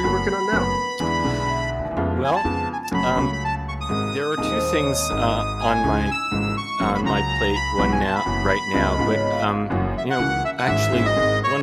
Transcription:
<<
  \new Staff \with { instrumentName = "Bandoneon" } { \time 4/4 \key cis \minor \tempo 4 = 124 b''2.~ b''8 r8 | r8 gis''16 a''8. gis''16 a''16 b''8. b''16 a''8 cis'''16 dis'''16~ | dis'''2.~ dis'''8 gis''8~ | gis''8 e'''4 cis'''8. b''16 ais''4 b''8~ |
b''16 gis''16 a''16 b''2~ b''8. r8 | r8 e''16 fis''8. e''16 fis''16 e''8. dis''8. cis''8 | }
  \new Staff \with { instrumentName = "Vibraphone" } { \time 4/4 \key cis \minor r4 b'4 d''4 e''4~ | e''16 r2. r8. | r4 dis''16 bis'8 cis''16 dis''4~ dis''16 r8. | r1 |
r2 dis''8. cis''16 dis''16 eis''8.~ | eis''16 r2. r8. | }
  \new Staff \with { instrumentName = "Upright piano" } { \clef bass \time 4/4 \key cis \minor << { <fis, dis fis a b fis'>8 r8 <fis, dis fis a b fis'>8 r8 <e, d e gis b e'>8 <b,, b, d gis b e'>4. | <eis, cis eis gis b eis'>8 r8 <eis, cis eis gis b eis'>8 r8 <fis, cis fis a fis'>8 <cis, cis fis a fis'>4. | <gis,, gis, bis, dis gis dis'>8 r8 <dis,, dis, bis, dis gis dis'>4. <gis,, gis, bis, dis gis dis'>4. | <cis, cis e gis dis'>8 r8 <gis,, gis, cis e gis dis'>8 r8 <fis, cis fis ais fis'>8 <cis, cis fis ais fis'>4. |
<b,, b, e fis b fis'>8 r8 <fis,, fis, e fis b fis'>8 r8 <cis, cis gis b eis'>8 <gis,, gis, cis gis b eis'>4. | <fis, e fis ais cis' fis'>8 r8 <cis, cis e ais cis' fis'>8 r8 <gis,, gis, e gis cis' gis'>8 <gis,, gis, e gis cis' gis'>8 <gis,, gis, dis gis bis gis'>8 r8 | } \\ { r2. r8 r32 d,32 dis,32 e,32 | r1 | r1 | r1 |
r1 | r1 | } >> }
  \new Staff \with { instrumentName = "Upright bass" } { \clef bass \time 4/4 \key cis \minor fis,,16. r8 r32 fis,,16. r8 r32 e,16. r32 b,,4~ b,,32 d,32 dis,32 e,32 | eis,16. r8 r32 eis,16. r8 r32 fis,,16. r32 cis,4~ cis,16. r32 | gis,,16. r8 r32 dis,4~ dis,16. r32 gis,,4~ gis,,16. r32 | cis,16. r8 r32 gis,,16. r8 r32 fis,,16. r32 cis,4~ cis,16. r32 |
b,,16. r8 r32 fis,,16. r8 r32 cis,16. r32 gis,,4~ gis,,16. r32 | fis,,16. r8 r32 cis,16. r8 r32 gis,,16. r32 gis,,16. r32 gis,,16. r8 r32 | }
>>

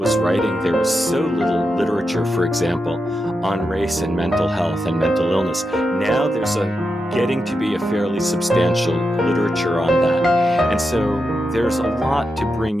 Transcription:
<<
  \new Staff \with { instrumentName = "Upright piano" } { \time 3/4 \key ees \major \tempo 4 = 86 << { r2. | r2. | \key aes \major r2. | r2. |
r2. | r4. c''16 ees''16 g''8 bes''8 | } \\ { c''8 bes'8 c''4 f''4~ | f''2 r4 | ees''4 c''4 bes'8 c''8~ | c''2~ c''8 r8 |
c''4 bes'4 c''8 f''8 | ees''2 r4 | } >> }
  \new Staff \with { instrumentName = "Upright piano" } { \clef bass \time 3/4 \key ees \major a,16 c'8 c'16 a16 c'16 f16 c'16 a16 c'16 a16 c'16 | bes,16 f'16 d'16 f'16 d'16 f'16 f16 f'16 ees,16 g16 ees16 g16 | \key aes \major aes,8 ees8 c'8 ees'8 c'8 ees8 | aes,8 f8 aes8 c'8 aes8 f8 |
bes,8 f8 c'8 f'8 c'8 f8 | ees,8 c8 ees8 c'8 ees,8 bes,8 | }
>>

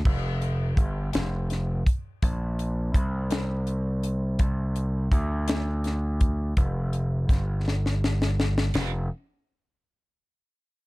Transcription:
<<
  \new Staff \with { instrumentName = "Slap bass" } { \clef bass \time 6/8 \key c \mixolydian \tempo 4. = 55 f,,4 g,,8 f,,4 r8 | bes,,4 c,2 | c,4 d,2 | f,,4 g,,2 |
f,,8 r2 r8 | }
  \new DrumStaff \with { instrumentName = "Drums" } \drummode { \time 6/8 <cymc bd>8 hh8 <hh bd>8 <hh sn>8 <hh sn>8 <hh bd>8 | <hh bd>8 hh8 <hh bd>8 <hh sn>8 hh8 hh8 | <hh bd>8 hh8 <hh bd>8 <hh sn>8 <hh sn>8 <hh bd>8 | <hh bd>8 hh8 <hh bd sn>8 sn16 sn16 sn16 sn16 sn16 sn16 |
<cymc sn>4. r4. | }
>>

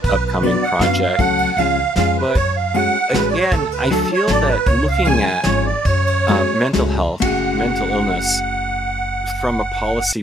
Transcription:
<<
  \new Staff \with { instrumentName = "Accordion" } { \time 3/4 \key fis \minor \tempo 4 = 153 b'8 b'8 d''8 fis''8 eis''8 eis''8 | fis''4 eis''4 eis''8 b'8 | cis''8 eis''8 fis''4 b'16. d''32 cis''8 | a'8 b'8 a'8 cis''8 d''8 b'8 |
cis''8 eis''8 gis''8 gis''8 cis''8 d''8 | cis''2 r4 | fis''2.~ | fis''2. | }
  \new Staff \with { instrumentName = "Hollow-body jazz guitar" } { \time 3/4 \key fis \minor r4 <fis b d' fis' b'>8 r8 <fis b d' fis' b'>8 r8 | <fis a cis' fis' a'>4 <eis gis cis' eis' gis'>8 r8 <eis gis cis' eis' gis'>8 r8 | r4 <gis a cis' fis' gis'>8 r8 <gis a cis' fis' gis'>8 r8 | r4 <fis a d' fis' a'>8 r8 <fis a d' fis' a'>8 r8 |
r4 <eis gis cis' eis' gis'>8 r8 <eis gis cis' eis' gis'>8 r8 | r4 <gis a cis' fis' gis'>8 r8 <gis a cis' fis' gis'>8 r8 | <a cis' fis' gis'>2.~ | <a cis' fis' gis'>2. | }
  \new Staff \with { instrumentName = "Upright bass" } { \clef bass \time 3/4 \key fis \minor b,,2 fis,4 | cis,4 cis,4 eis,4 | fis,2 a,,4 | d,2 a,,4 |
cis,2 gis,,4 | fis,2 cis,4 | fis,,2.~ | fis,,2. | }
  \new DrumStaff \with { instrumentName = "Drums" } \drummode { \time 3/4 <bd cymr>4 cymr4 <cymr sn>4 | <bd cymr>8 cymr8 cymr4 <cymr sn>4 | <bd cymr>4 cymr4 <cymr sn>4 | <bd cymr>8 cymr8 cymr4 <cymr sn>4 |
<bd cymr>4 cymr4 <cymr sn>4 | <bd cymr>8 cymr8 cymr4 <cymr sn>4 | <bd rb>4 r4 r4 | r4 r4 r4 | }
>>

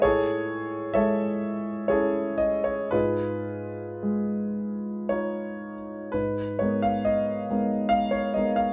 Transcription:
<<
  \new Staff \with { instrumentName = "Grand piano" } { \time 3/4 \key gis \dorian \tempo 4 = 62 <gis' a' cis''>4 <a' cis'' e''>4 <gis' a' cis''>8 dis''16 cis''16 | <eis' gis' b'>2 cis''4 | b'8 cis''16 eis''16 dis''4 eis''16 cis''16 dis''16 eis''16 | }
  \new Staff \with { instrumentName = "Grand piano" } { \time 3/4 \key gis \dorian a,4 gis4 <cis' e'>4 | gis,4 gis4 <dis' eis'>4 | gis,8 <gis b dis' ais'>4 <gis b dis' ais'>4 <gis b dis' ais'>8 | }
>>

